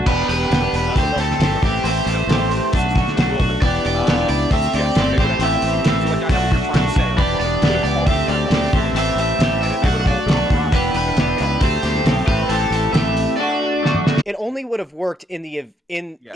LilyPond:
<<
  \new Staff \with { instrumentName = "Overdriven electric guitar" } { \time 4/4 \key e \minor \tempo 4 = 135 b'8 b'4 b'8 c''8 a'4 g'8 | c''2 r2 | d''8 d''4 d''8 e''8 d''4 c''8 | e''2 r2 |
d''8 d''4 d''8 e''8 d''4 r8 | e''8 e''4 e''8 fis''8 d''4 r8 | b'8 b'4 b'8 c''4 r8 b'8 | a'4 e''4 d''4. r8 | }
  \new Staff \with { instrumentName = "Clean electric guitar" } { \time 4/4 \key e \minor <b d' g'>8 <d' g'>8 <b d' g'>4 <a c' g'>8 <c' g'>8 <a c' g'>8 <e a c' g'>8 | <e a c' g'>8 <a c' g'>8 <e a c' g'>4 <a d' fis'>8 <d' fis'>8 <a d' fis'>8 <d' fis'>8 | <e b d' g'>8 <b d' g'>8 <e b d' g'>4 <a c' g'>8 <c' g'>8 <a c' g'>8 <e a c' g'>8 | <e a c' g'>8 <a c' g'>8 <e a c' g'>4 <a d' fis'>8 <d' fis'>8 <a d' fis'>8 <d' fis'>8 |
<e b d' g'>8 <b d' g'>8 <e b d' g'>4 <a c' g'>8 <c' g'>8 <a c' g'>8 <e a c' g'>8 | <e a c' g'>8 <a c' g'>8 <e a c' g'>4 <a d' fis'>8 <d' fis'>8 <a d' fis'>8 <d' fis'>8 | <e b d' g'>8 <b d' g'>8 <e b d' g'>4 <a c' g'>8 <c' g'>8 <a c' g'>8 <e a c' g'>8 | <e a c' g'>8 <a c' g'>8 <e a c' g'>4 <a d' fis'>8 <d' fis'>8 <a d' fis'>8 <d' fis'>8 | }
  \new Staff \with { instrumentName = "Fingered electric bass" } { \clef bass \time 4/4 \key e \minor e,,8 e,,8 e,,8 e,,8 d,8 d,8 g,,8 a,,8 | a,,8 a,,8 a,,4 b,,4 b,,8 b,,8 | e,,8 e,,8 e,,8 cis,8 d,8 d,8 g,,8 a,,8 | a,,8 a,,8 a,,4 b,,4 b,,8 b,,8 |
e,,8 e,,8 e,,8 cis,8 d,8 d,8 d,8 a,,8 | a,,8 a,,8 a,,4 b,,4 b,,8 dis,8 | e,,8 e,,8 e,,8 cis,8 d,8 d,8 b,,8 a,,8 | a,,8 a,,8 a,,4 r2 | }
  \new DrumStaff \with { instrumentName = "Drums" } \drummode { \time 4/4 <cymc bd>8 hho8 <hho sn>8 hho8 <hho bd>8 hho16 sn16 <hho sn>8 <hho bd>8 | hho8 hho8 <hho sn>8 hho8 <hho bd>8 <hho bd sn>16 sn16 <hho sn>8 <hho bd>8 | <hho bd>8 hho8 <hho sn>8 hho8 <hho bd>8 hho8 <hho sn>8 <hho bd>8 | hho8 hho8 <hho sn>8 hho8 <hho bd>8 <hho bd>8 <hho sn>8 <hho bd>8 |
<hho bd>8 hho8 <hho sn>8 hho8 <hho bd>8 hho8 <hho sn>8 <hho bd>8 | hho8 hho8 <hho sn>8 hho8 <hho bd>8 <hho bd>8 <hho sn>8 <hho bd>8 | <hho bd>8 hho8 <hho sn>8 hho8 <hho bd>8 <hho sn>16 sn16 <hho sn>8 <hho bd>8 | hho8 hho8 <hho sn>8 hho8 r4 sn16 toml16 sn16 sn16 | }
>>